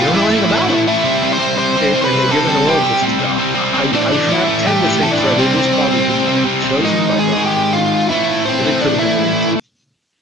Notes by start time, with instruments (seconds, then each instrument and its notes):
Already playing: distorted electric guitar A2 E3 A3, lead electric guitar F4
0.00 lead electric guitar F5
0.13 distorted electric guitar A2 E3 A3, lead electric guitar E4 E5
0.30 distorted electric guitar A2 E3 A3
0.49 distorted electric guitar A2 E3 A3
0.68 distorted electric guitar A2 E3 A3
0.87 distorted electric guitar A2 E3 A3, lead electric guitar E4 E5
1.04 distorted electric guitar C3 G3 C4
1.23 distorted electric guitar C3 G3 C4
1.32 lead electric guitar C5 C6
1.39 distorted electric guitar C3 G3 C4
1.57 distorted electric guitar C3 G3 C4, lead electric guitar C5 C6
1.75 distorted electric guitar C3 G3 C4
1.94 distorted electric guitar C3 G3 C4
2.04 lead electric guitar B4 B5
2.12 distorted electric guitar C3 G3 C4
2.28 distorted electric guitar C3 G3 C4, lead electric guitar A4 A5
2.47 distorted electric guitar C3 G3 C4
2.66 distorted electric guitar C3 G3 C4, lead electric guitar G4 G5
2.83 distorted electric guitar C3 G3 C4
3.02 distorted electric guitar C3 G3 C4
3.19 distorted electric guitar C3 G3 C4
3.38 distorted electric guitar C3 G3 C4
3.55 distorted electric guitar C3 G3 C4
3.74 distorted electric guitar C3 G3 C4
3.92 distorted electric guitar A2 E3 A3, lead electric guitar D4 D5
4.11 distorted electric guitar A2 E3 A3
4.29 distorted electric guitar A2 E3 A3, lead electric guitar E4
4.33 lead electric guitar E5
4.48 distorted electric guitar A2 E3 A3
4.66 distorted electric guitar A2 E3 A3, lead electric guitar G4 G5
4.84 distorted electric guitar A2 E3 A3
5.01 distorted electric guitar A2 E3 A3, lead electric guitar A4 A5
5.11 lead electric guitar D4 D5
5.19 distorted electric guitar A2 E3 A3
5.37 distorted electric guitar C3 G3 C4, lead electric guitar C4 C5
5.56 distorted electric guitar C3 G3 C4
5.72 distorted electric guitar C3 G3 C4
5.91 distorted electric guitar C3 G3 C4
6.09 distorted electric guitar C3 G3 C4
6.27 distorted electric guitar C3 G3 C4
6.45 distorted electric guitar C3 G3 C4
6.64 distorted electric guitar C3 G3 C4
6.80 distorted electric guitar G#2 D#3 G#3
6.84 lead electric guitar D#4 D#5
7.19 lead electric guitar G#4 G#5
7.35 distorted electric guitar G#2 D#3 G#3
7.46 lead electric guitar G4 G5
7.73 lead electric guitar F4 F5
8.09 distorted electric guitar A2 E3 A3, lead electric guitar E4 E5
8.45 lead electric guitar C4 C5
8.63 distorted electric guitar A2 E3 A3
8.82 lead electric guitar D4 D5
8.99 lead electric guitar E4 E5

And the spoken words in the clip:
You don't know anything about them it, and they give an oracle from God. I, I have tend to think, Fred, it is probably a human being chosen by God, but it could have been an angel.